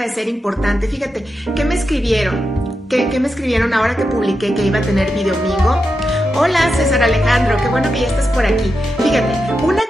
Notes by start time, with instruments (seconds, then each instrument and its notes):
0.56 upright bass G1, grand piano C4 D4 F4 G4
0.96 muted upright bass stroke
1.05 upright bass D2
1.46 grand piano A#3 D4 D#4 A#4
1.55 upright bass G1
2.05 upright bass C2
2.31 grand piano A#3 D4 D#4 G4
2.56 upright bass G2
2.97 grand piano A#3 D4 D#4 G4
3.06 upright bass D#2
3.57 upright bass G2
3.82 upright bass F2
3.97 grand piano C4 D4 F4 G4
4.07 upright bass D2
4.32 upright bass B1
4.48 grand piano C3 A#3 D4 D#4 G4
4.58 upright bass C2, ride
4.72 tenor saxophone C4, vibraphone C5
4.83 hi-hat pedal, ride
4.98 upright bass G2, tenor saxophone D4, vibraphone D5, ride
5.08 upright bass D#2, ride
5.24 tenor saxophone D#4, vibraphone D#5
5.33 cross-stick, hi-hat pedal, ride
5.48 upright bass E2, tenor saxophone G4, vibraphone G5
5.59 upright bass D#2, tenor saxophone F#4, vibraphone F#5, ride
5.74 tenor saxophone F4, vibraphone F5
5.83 tenor saxophone D#4, vibraphone D#5, hi-hat pedal, ride
5.91 upright bass C#2
5.99 upright bass A1, tenor saxophone D#4, vibraphone D#5, ride
6.08 upright bass G#1, ride
6.24 tenor saxophone C4, vibraphone C5
6.34 cross-stick, hi-hat pedal, ride
6.58 upright bass C#2, grand piano G#3 C4 D#4 F4, ride
6.73 tenor saxophone C#4, vibraphone C#5, kick, ride
6.83 hi-hat pedal
6.99 tenor saxophone D#4, vibraphone D#5
7.08 upright bass G#1, ride
7.22 tenor saxophone F4, vibraphone F5
7.33 cross-stick, hi-hat pedal, ride
7.47 tenor saxophone G#4, vibraphone G#5
7.57 upright bass C2, tenor saxophone G4, vibraphone G5, ride
7.73 tenor saxophone E4, vibraphone E5
7.82 grand piano A#3 D4 E4 G4, tenor saxophone C4, vibraphone C5, hi-hat pedal, ride
7.97 upright bass A#1, tenor saxophone D4, vibraphone D5, ride
8.08 upright bass G1, tenor saxophone E4, vibraphone E5, ride
8.33 cross-stick, hi-hat pedal, ride
8.49 grand piano A3 C4 E4 A4, ride
8.58 upright bass F1, ride
8.73 tenor saxophone D4, vibraphone D5
8.84 hi-hat pedal, ride
8.98 grand piano A3 C4 E4 G4, tenor saxophone E4, vibraphone E5, muted upright bass stroke, snare, ride
9.09 upright bass C2
9.22 tenor saxophone F4, vibraphone F5
9.33 upright bass C2, cross-stick, hi-hat pedal, ride
9.48 grand piano C4 D4 F4 G#4, tenor saxophone A4, vibraphone A5
9.58 upright bass D2, ride
9.73 tenor saxophone F4, vibraphone F5